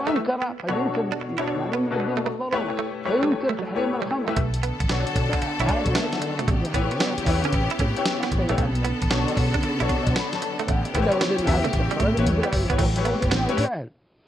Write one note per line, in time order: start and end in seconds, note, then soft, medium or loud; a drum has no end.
0.00 0.07 A3 medium
0.00 0.07 E4 medium
0.00 0.07 G4 medium
0.00 0.08 B4 medium
0.00 0.18 C#5 loud
0.00 0.08 E5 loud
0.00 0.14 F#5 medium
0.00 0.18 A5 medium
0.07 0.16 A3 medium
0.07 0.13 A3 medium
0.07 0.16 E4 medium
0.07 0.16 G4 medium
0.07 0.16 B4 medium
0.07 0.16 E5 loud
0.16 0.28 A3 medium
0.42 0.54 B3 medium
0.60 muted clean electric guitar stroke soft
0.69 1.24 B2 medium
0.69 0.81 B3 medium
0.69 1.24 D4 medium
0.69 1.24 F#4 medium
0.69 1.24 A4 medium
0.69 1.24 C#5 medium
0.95 muted clean electric guitar stroke soft
1.12 1.18 D4 medium
1.21 muted clean electric guitar stroke soft
1.38 1.79 B2 medium
1.38 1.79 D4 medium
1.38 1.44 E4 medium
1.38 1.80 F#4 medium
1.38 1.80 A4 medium
1.38 1.80 C#5 loud
1.48 1.60 D4 medium
1.73 1.86 B3 medium
1.91 2.26 B2 medium
1.91 1.95 C#4 medium
1.91 2.26 F#4 medium
1.91 2.27 A4 medium
1.91 2.27 B4 medium
1.97 2.29 D4 medium
1.97 muted clean electric guitar stroke soft
2.17 2.23 A3 medium
2.26 2.38 A3 medium
2.53 2.99 A3 medium
2.53 2.65 B3 medium
2.53 2.99 E4 medium
2.53 2.99 G4 medium
2.53 3.00 B4 medium
2.53 3.00 C#5 loud
2.70 muted clean electric guitar stroke soft
2.79 2.91 A3 medium
3.05 3.60 A3 medium
3.05 3.61 E4 medium
3.05 3.61 G4 medium
3.05 3.61 B4 medium
3.05 3.61 C#5 loud
3.05 muted clean electric guitar stroke soft
3.23 3.29 G3 medium
3.32 muted clean electric guitar stroke soft
3.49 3.55 A3 medium
3.59 3.71 F#3 medium
3.75 4.16 A3 medium
3.75 4.16 E4 medium
3.75 4.16 G4 medium
3.75 4.16 B4 medium
3.75 4.16 C#5 loud
4.02 4.08 G3 medium
4.11 muted clean electric guitar stroke soft
4.28 4.34 A3 medium
4.28 4.37 A3 medium
4.28 4.37 E4 medium
4.28 4.37 G4 medium
4.28 4.37 B4 medium
4.28 4.38 E5 medium
4.36 4.70 B1 medium
4.36 6.45 D3 medium
4.36 4.49 A3 medium
4.36 12.75 B3 medium
4.36 6.45 A4 medium
4.36 kick loud
4.36 closed hi-hat medium
4.54 closed hi-hat medium
4.63 4.75 B3 medium
4.63 closed hi-hat medium
4.80 4.87 A1 medium
4.80 muted clean electric guitar stroke soft
4.80 kick medium
4.80 closed hi-hat medium
4.89 5.03 B1 loud
4.89 5.02 B3 medium
4.89 5.45 D4 medium
4.89 5.45 F#4 medium
4.89 5.45 A4 medium
4.89 5.45 C#5 medium
4.89 snare loud
4.89 closed hi-hat medium
5.07 closed hi-hat medium
5.16 5.29 B2 medium
5.16 muted clean electric guitar stroke soft
5.16 kick medium
5.16 closed hi-hat medium
5.33 5.39 D4 medium
5.33 kick loud
5.33 closed hi-hat soft
5.42 muted clean electric guitar stroke soft
5.42 muted fingered electric bass stroke soft
5.42 closed hi-hat medium
5.59 5.66 B1 medium
5.59 6.00 D4 medium
5.59 5.66 E4 medium
5.59 5.95 F#4 medium
5.59 5.95 A4 medium
5.59 5.96 C#5 loud
5.59 closed hi-hat soft
5.69 5.81 D4 medium
5.69 kick medium
5.69 closed hi-hat medium
5.86 5.93 B1 medium
5.86 kick medium
5.86 closed hi-hat medium
5.95 6.07 B3 medium
5.95 6.12 E5 medium
5.95 snare loud
5.95 closed hi-hat medium
6.12 6.38 A4 medium
6.12 6.38 F#5 medium
6.12 snare medium
6.12 closed hi-hat soft
6.22 muted clean electric guitar stroke soft
6.22 closed hi-hat medium
6.39 6.45 A3 medium
6.39 6.64 F#4 medium
6.39 6.64 D5 medium
6.39 closed hi-hat medium
6.47 6.61 A1 loud
6.47 8.56 C#3 medium
6.47 6.60 A3 medium
6.47 8.56 G4 medium
6.47 kick loud
6.47 closed hi-hat medium
6.65 closed hi-hat medium
6.74 6.87 A1 medium
6.74 6.86 B3 medium
6.74 7.20 E4 loud
6.74 7.20 G4 medium
6.74 7.21 B4 loud
6.74 7.21 C#5 loud
6.74 kick medium
6.74 closed hi-hat medium
6.91 muted clean electric guitar stroke soft
6.91 closed hi-hat soft
7.00 7.13 B3 medium
7.00 snare loud
7.00 closed hi-hat medium
7.18 muted fingered electric bass stroke soft
7.18 closed hi-hat medium
7.26 7.40 E2 medium
7.26 7.82 E4 medium
7.26 7.82 G4 medium
7.26 7.82 B4 medium
7.26 7.82 C#5 loud
7.26 muted clean electric guitar stroke soft
7.26 kick medium
7.26 open hi-hat medium
7.44 7.51 C#4 medium
7.44 closed hi-hat soft
7.53 7.66 A1 medium
7.53 muted clean electric guitar stroke medium
7.53 kick medium
7.53 closed hi-hat medium
7.70 7.77 E4 medium
7.70 closed hi-hat medium
7.79 7.92 A2 loud
7.79 7.92 C#4 medium
7.79 kick medium
7.79 closed hi-hat medium
7.96 8.37 E4 medium
7.96 8.37 G4 medium
7.96 8.38 B4 medium
7.96 8.38 C#5 loud
7.96 closed hi-hat medium
8.06 snare loud
8.06 closed hi-hat medium
8.23 8.29 B3 medium
8.23 snare medium
8.23 closed hi-hat soft
8.32 8.45 A1 medium
8.32 muted clean electric guitar stroke soft
8.32 kick medium
8.32 closed hi-hat medium
8.49 8.56 A#1 medium
8.49 8.56 A3 medium
8.49 8.58 E4 medium
8.49 8.58 G4 medium
8.49 8.59 B4 medium
8.49 8.59 C#5 loud
8.49 closed hi-hat medium
8.58 8.91 B1 loud
8.58 10.67 D3 medium
8.58 8.70 A3 medium
8.58 10.67 A4 medium
8.58 kick loud
8.58 closed hi-hat medium
8.75 closed hi-hat medium
8.85 8.97 B3 medium
8.85 closed hi-hat medium
9.02 9.09 A1 medium
9.02 muted clean electric guitar stroke soft
9.02 kick medium
9.02 closed hi-hat medium
9.10 9.24 B1 medium
9.10 9.23 B3 medium
9.10 9.66 D4 medium
9.10 9.66 F#4 medium
9.10 9.66 A4 medium
9.10 9.66 C#5 medium
9.10 snare loud
9.10 closed hi-hat medium
9.28 closed hi-hat medium
9.37 9.50 B2 loud
9.37 muted clean electric guitar stroke soft
9.37 kick medium
9.37 open hi-hat medium
9.54 9.61 D4 medium
9.54 kick loud
9.54 closed hi-hat medium
9.63 muted fingered electric bass stroke soft
9.63 muted clean electric guitar stroke soft
9.63 closed hi-hat medium
9.80 9.88 B1 medium
9.80 10.22 D4 medium
9.80 9.87 E4 medium
9.80 10.22 F#4 medium
9.80 10.16 A4 medium
9.80 10.17 C#5 loud
9.80 closed hi-hat soft
9.89 10.01 D4 medium
9.89 kick medium
9.89 closed hi-hat medium
10.07 10.14 B1 medium
10.07 kick medium
10.07 closed hi-hat medium
10.16 10.28 B3 medium
10.16 10.33 D5 medium
10.16 10.33 B5 medium
10.16 snare loud
10.16 closed hi-hat medium
10.33 10.59 C#5 medium
10.33 10.58 A5 medium
10.33 snare medium
10.33 closed hi-hat medium
10.42 muted clean electric guitar stroke soft
10.42 closed hi-hat medium
10.59 10.66 A3 medium
10.59 10.85 A4 medium
10.59 10.85 F#5 medium
10.59 closed hi-hat medium
10.68 10.82 A1 loud
10.68 12.77 C#3 medium
10.68 10.81 A3 medium
10.68 12.77 G4 medium
10.68 kick loud
10.68 closed hi-hat medium
10.85 closed hi-hat medium
10.95 11.08 A1 medium
10.95 11.07 B3 medium
10.95 11.41 E4 loud
10.95 11.41 G4 medium
10.95 11.42 B4 medium
10.95 11.04 C5 medium
10.95 kick medium
10.95 closed hi-hat medium
11.02 11.45 C#5 loud
11.12 muted clean electric guitar stroke soft
11.12 closed hi-hat medium
11.21 11.33 B3 medium
11.21 snare loud
11.21 closed hi-hat medium
11.38 muted fingered electric bass stroke soft
11.38 closed hi-hat medium
11.47 11.61 E2 medium
11.47 12.02 E4 medium
11.47 12.03 G4 medium
11.47 12.03 B4 medium
11.47 12.03 E5 loud
11.47 muted clean electric guitar stroke soft
11.47 kick medium
11.47 open hi-hat medium
11.64 11.71 A3 medium
11.64 closed hi-hat soft
11.73 11.87 A1 loud
11.73 muted clean electric guitar stroke soft
11.73 kick medium
11.73 closed hi-hat medium
11.91 11.97 G3 medium
11.91 closed hi-hat soft
12.00 12.13 A2 medium
12.00 12.12 A3 medium
12.00 kick medium
12.00 closed hi-hat medium
12.17 12.24 A1 medium
12.17 12.58 E4 medium
12.17 12.58 G4 medium
12.17 12.59 B4 medium
12.17 12.59 C#5 medium
12.17 closed hi-hat medium
12.26 12.40 E2 medium
12.26 kick medium
12.26 closed hi-hat medium
12.43 12.50 B3 medium
12.43 closed hi-hat soft
12.53 12.66 G1 medium
12.53 muted clean electric guitar stroke soft
12.53 kick medium
12.53 open hi-hat medium
12.70 12.77 G#1 medium
12.70 12.76 B3 medium
12.70 12.79 E4 medium
12.70 12.79 G4 medium
12.70 12.80 B4 medium
12.70 12.80 C#5 loud
12.70 kick medium
12.70 closed hi-hat medium
12.79 13.12 A1 loud
12.79 13.69 C#3 medium
12.79 12.91 A3 medium
12.79 13.69 A3 medium
12.79 13.69 G4 medium
12.79 kick loud
12.79 closed hi-hat medium
12.79 crash medium
12.96 13.37 E4 medium
12.96 13.37 G4 medium
12.96 13.38 B4 medium
12.96 13.38 C#5 loud
12.96 closed hi-hat medium
13.05 13.17 B3 medium
13.05 closed hi-hat medium
13.22 13.30 G1 medium
13.22 muted clean electric guitar stroke soft
13.22 kick medium
13.22 closed hi-hat soft
13.31 13.45 A1 loud
13.31 13.43 B3 medium
13.31 snare loud
13.31 closed hi-hat medium
13.48 13.69 E4 loud
13.48 13.69 G4 medium
13.48 13.69 B4 medium
13.48 13.69 C#5 loud
13.48 closed hi-hat medium
13.57 13.69 A2 loud
13.57 muted clean electric guitar stroke soft
13.57 open hi-hat medium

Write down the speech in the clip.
وأنكر قد ينكر معلوم من الدين بالضرورة فينكر تحريم الخمر. فهذا يعذر بجهله ولا يقال عنه مرتد حتى يعلم ويبين له. فإذا وجدنا هذا الشخص أراد أن ينزل على الحكم فوجدناه جاهل.